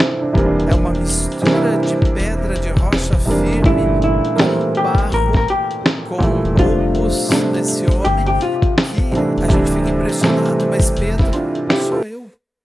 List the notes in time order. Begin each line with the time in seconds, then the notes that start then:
Already playing: C3 E3 G3 A3 C4 D4 E4 F4
0.00 snare, closed hi-hat
0.21 D4
0.32 E1 C3 E3 G3, kick
0.37 A#3 C4, closed hi-hat
0.45 D4
0.59 closed hi-hat
0.71 kick, closed hi-hat
0.95 closed hi-hat
1.09 closed hi-hat
1.32 closed hi-hat
1.42 C3 E3 G3, closed hi-hat
1.46 A#3 D4, snare
1.54 E4
1.83 snare, closed hi-hat
2.02 kick, closed hi-hat
2.20 E1, closed hi-hat
2.56 F1, closed hi-hat
2.77 kick, closed hi-hat
2.92 E1, snare, closed hi-hat
3.13 kick, closed hi-hat
3.25 F1 C3 E3 G3
3.30 A#3 D4, closed hi-hat
3.53 closed hi-hat
3.63 G1 A#2 E3 G3 E4, kick, closed hi-hat
3.67 A3 C#4
3.75 D4
4.02 E4, closed hi-hat
4.25 closed hi-hat
4.36 E3 G3 A#3, snare, closed hi-hat
4.40 A3 C4
4.61 closed hi-hat
4.75 G4, closed hi-hat
4.95 kick, closed hi-hat
5.12 A1 A#4, closed hi-hat
5.33 A#4, kick, snare, closed hi-hat
5.48 G4, closed hi-hat
5.71 closed hi-hat
5.86 snare, closed hi-hat
6.19 A#2 E3 G3, kick, closed hi-hat
6.23 A3 E4
6.44 E1, closed hi-hat
6.55 F1 C3 F3 G3, kick, closed hi-hat
6.59 A3 D4 F4
6.95 closed hi-hat
7.17 closed hi-hat
7.29 C3 F3 G3, snare, closed hi-hat
7.33 A3 D4
7.54 closed hi-hat
7.68 closed hi-hat
7.88 kick, closed hi-hat
8.04 G1 G4, closed hi-hat
8.26 G4, closed hi-hat
8.41 F4, closed hi-hat
8.62 kick, closed hi-hat
8.78 snare, closed hi-hat
8.98 kick
9.11 C3 E3 G3, closed hi-hat
9.16 A3 D4
9.37 E1, closed hi-hat
9.48 D1 C3 E3 G3, kick, closed hi-hat
9.52 A3 D4
9.87 closed hi-hat
10.09 closed hi-hat
10.21 C3 E3 G3, snare, closed hi-hat
10.25 A3 C4
10.46 closed hi-hat
10.60 closed hi-hat
10.80 kick, closed hi-hat
10.97 F1, closed hi-hat
11.18 C4 E4, kick, snare, closed hi-hat
11.33 D4 F4, closed hi-hat
11.55 closed hi-hat
11.69 E4 G4, snare, closed hi-hat
11.91 F4 A4